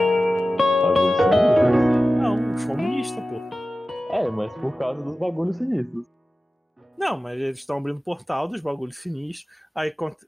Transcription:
Already playing: felt piano F#3 C#4 E4 G#4 A#4, clean electric guitar A#4
0.59 clean electric guitar C#5
0.96 clean electric guitar C#5
1.19 felt piano A#4 F#5
1.31 felt piano G#4 E5, clean electric guitar D#5
1.56 felt piano E4 C#5
1.62 felt piano B2 B3
1.67 felt piano C#4 F#4
1.73 felt piano D#4 C#5
2.79 clean electric guitar F#4
3.52 clean electric guitar A#4
3.89 clean electric guitar B4, felt piano C#5 A#5
4.10 felt piano D#5 B5
4.25 felt piano C#6
4.47 felt piano C#5 A#5
4.56 felt piano E3 B3
4.61 felt piano F#4 G#4
4.67 felt piano D#5
6.76 felt piano B2 B3 C#4
6.81 felt piano A#4 D#5

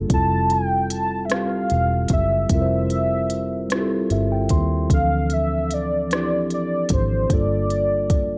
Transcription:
Already playing: tine electric piano G3 A#3 D4 F4 G#4 A4
0.08 fingered electric bass F1, tine electric piano G3 C4 E4 F4, kick, closed hi-hat
0.14 tine electric piano A4, soft synth lead A5
0.50 soft synth lead G5, closed hi-hat
0.90 soft synth lead A5, closed hi-hat
1.25 soft synth lead E5
1.29 tine electric piano G3 C4, soft synth lead F5, cross-stick, closed hi-hat
1.33 tine electric piano F4 G4
1.70 fingered electric bass E1, closed hi-hat
2.08 fingered electric bass F#1, kick, closed hi-hat
2.13 soft synth lead E5
2.49 fingered electric bass F1, tine electric piano G3 C4 E4 F4, soft synth lead E5, kick, closed hi-hat
2.55 tine electric piano A#4
2.61 tine electric piano C5
2.90 closed hi-hat
3.30 closed hi-hat
3.69 tine electric piano G3 C4 E4, cross-stick, closed hi-hat
3.74 tine electric piano F4 G4
3.81 tine electric piano A4
4.10 fingered electric bass G1, tine electric piano E5, closed hi-hat
4.32 tine electric piano G5
4.49 fingered electric bass D#2, tine electric piano C6, kick, closed hi-hat
4.88 fingered electric bass D2, tine electric piano E3 F3 C4 D4, kick, closed hi-hat
4.93 tine electric piano A4, soft synth lead F5
5.30 soft synth lead E5, closed hi-hat
5.71 soft synth lead D5, closed hi-hat
6.09 tine electric piano F3 C4 D4, cross-stick, closed hi-hat
6.14 tine electric piano E4 G4, soft synth lead D5
6.50 fingered electric bass C2, soft synth lead D5, closed hi-hat
6.89 fingered electric bass G#1, soft synth lead C5, kick, closed hi-hat
7.29 fingered electric bass G1, tine electric piano G3 A#3 D4 F4, kick, closed hi-hat
7.33 tine electric piano A4, soft synth lead D5
7.70 closed hi-hat
8.10 kick, closed hi-hat

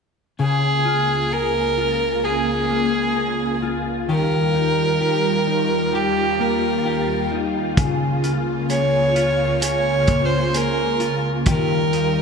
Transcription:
0.39 string machine C#2 C#3 A#3 F4, clean electric guitar C#3 G#4, fiddle G#4
0.85 clean electric guitar F4
1.31 clean electric guitar G#4, fiddle A#4
1.77 clean electric guitar F4
2.24 clean electric guitar G#4, fiddle G#4
2.70 clean electric guitar A#3
3.16 clean electric guitar G#4
3.62 clean electric guitar F4
4.07 string machine D#2 D#3 G3, clean electric guitar D#3 G4
4.11 fiddle A#4
4.55 clean electric guitar D#4
5.01 clean electric guitar G4
5.47 clean electric guitar D#4
5.93 clean electric guitar G4, fiddle G4
6.39 clean electric guitar A#3, fiddle A#4
6.85 clean electric guitar G4
7.31 clean electric guitar D#4
7.77 string machine C#2 C#3 A#3, clean electric guitar C#3 G#4, kick, closed hi-hat
8.23 clean electric guitar F4, closed hi-hat
8.70 clean electric guitar G#4, fiddle C#5, closed hi-hat
9.15 clean electric guitar F4, closed hi-hat
9.62 clean electric guitar G#4, fiddle C#5, closed hi-hat
10.07 clean electric guitar A#3, kick, closed hi-hat
10.25 fiddle C5
10.54 clean electric guitar G#4, fiddle A#4, closed hi-hat
11.00 clean electric guitar F4, closed hi-hat
11.46 string machine D#2 D#3 G3, clean electric guitar D#3 G4, fiddle A#4, kick, closed hi-hat
11.93 clean electric guitar D#4, closed hi-hat

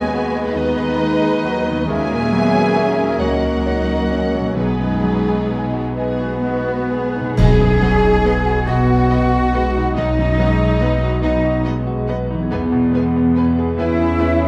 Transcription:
Already playing: double bass section D#2, grand piano D#2 D#3 G#3 B3, french horn section B2 G#3, harp D#3, cello section G#3, viola section B3, violin section C#4 B4 G#5, clarinet G#4, flute section D#5
0.14 violin section B3, grand piano F#4
0.36 grand piano G#4
0.53 cello section D#3, viola section B3, clarinet D#4, violin section D#4 D#5, flute section B4, grand piano B4
0.78 grand piano G#4
0.99 viola section G#3, grand piano B4
1.22 grand piano G#4
1.44 viola section F#3, grand piano F#4
1.67 harp D#3, grand piano B3
1.75 harp C#4
1.79 harp F#4
1.84 harp A#4
1.88 grand piano D#2, double bass section D#2, viola section F#3 A#3, cello section G#3, french horn section C#4 A#4, violin section C#4 A#4 G#5, clarinet G#4, flute section E5
2.11 grand piano A#2
2.32 grand piano F#3, viola section B3
2.54 grand piano C#4
2.76 viola section C#4, grand piano F#4
2.97 grand piano C#4
3.20 double bass section C#2, cello section F#3, viola section A#3, violin section C#4 F#5, clarinet F#4, grand piano C#5, flute section D#5
3.42 grand piano F#4
3.66 violin section D#4, grand piano C#5
3.87 grand piano F#4
4.11 grand piano C#4, violin section C#4
4.34 grand piano F#3
4.39 harp B2
4.44 harp D#4
4.49 harp F#4
4.53 grand piano B1, french horn section G#3, harp G#4
4.57 double bass section B1, cello section B2, viola section G#3 B3, clarinet B3, french horn section D#4, violin section D#4 G#4 B4, flute section G#4
4.80 grand piano F#2
5.04 grand piano F#3
5.28 grand piano D#4
5.49 grand piano G#4
5.74 grand piano F#4
5.96 cello section B3, cor anglais B3, violin section G#4, flute section B4, grand piano D#5
6.20 grand piano F#4
6.44 violin section F#4, grand piano D#5
6.68 grand piano F#4
6.91 violin section G#4, grand piano G#4
7.15 grand piano D#4
7.20 harp B2
7.24 harp D#4
7.29 harp F#4
7.34 double bass section B1, viola section B3, harp B4
7.38 grand piano B1, timpani B2, cor anglais G#4, cello section G#4, violin section D#5 F#5, flute section G#5, concert bass drum, crash
7.60 grand piano F#2
7.81 grand piano F#3, viola section B3, violin section D#5 F#5
8.03 grand piano D#4
8.24 viola section B3, grand piano B4, violin section D#5 F#5
8.46 grand piano F#4
8.67 double bass section B1, viola section B3, french horn section B3, cello section F#4, cor anglais F#4, violin section D#5 F#5, grand piano D#5, flute section F#5
8.89 grand piano F#4
9.09 viola section B3, french horn section B3, violin section D#5 F#5, grand piano D#5
9.34 grand piano F#4
9.52 french horn section G#3, viola section B3, grand piano B4, violin section D#5 F#5
9.77 grand piano D#4
9.94 double bass section B1, grand piano B1, french horn section F#3, viola section B3, cor anglais D#4, cello section D#4, flute section D#5, violin section D#5 F#5
10.19 grand piano F#2
10.38 grand piano F#3, french horn section G#3, viola section B3, violin section D#5 F#5
10.62 grand piano D#4
10.80 french horn section F#3, viola section B3, grand piano B4, violin section D#5 F#5
11.04 grand piano F#4
11.21 double bass section B1, french horn section F#3, viola section B3, cor anglais D#4, cello section D#4, violin section D#5 F#5, flute section D#5, grand piano D#5
11.45 grand piano F#4
11.64 french horn section G#3, viola section B3, violin section D#5 F#5, grand piano D#5
11.87 grand piano F#4
12.08 viola section B3, french horn section B3, grand piano B4, violin section D#5 F#5
12.31 harp E3, grand piano D#4
12.38 harp B3
12.42 harp G#4
12.50 grand piano E2, double bass section E2, viola section B3, french horn section B3, violin section B4 G#5
12.72 grand piano B2
12.92 grand piano G#3, viola section B3, violin section B4 G#5
13.17 grand piano B3
13.35 viola section B3, violin section B4 G#5, grand piano B4
13.59 grand piano G#4
13.77 double bass section E2, viola section B3, french horn section C#4, cor anglais E4, cello section E4, grand piano B4, violin section B4 G#5, flute section E5
13.99 grand piano G#4
14.19 viola section B3, violin section B4 G#5, grand piano B4
14.41 grand piano G#4

